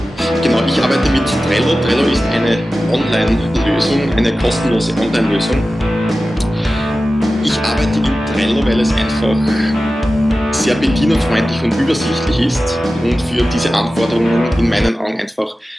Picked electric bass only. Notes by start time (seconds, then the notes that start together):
0.19 E2
0.75 B1
1.03 D2
1.31 E1
1.87 D2
2.15 A1
2.98 A1
3.28 E2
3.56 A1
4.12 A1
4.41 A1
5.53 A1
5.81 A1
6.37 A1
6.65 D2
7.49 D2
7.78 A1
8.06 D2
8.62 D2
8.90 D2
10.03 D2
10.31 D2
10.59 D2
10.87 E2
11.15 E2
12.00 E2
12.27 B1
12.55 E2
13.11 E2
13.40 E2
14.52 E2
14.80 E2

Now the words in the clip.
Genau, ich arbeite mit Trello. Trello ist eine Online-Lösung, eine kostenlose Online-Lösung ich arbeite in Trello, weil es einfach sehr bedienerfreundlich und übersichtlich ist und für diese Anforderungen in meinen Augen einfach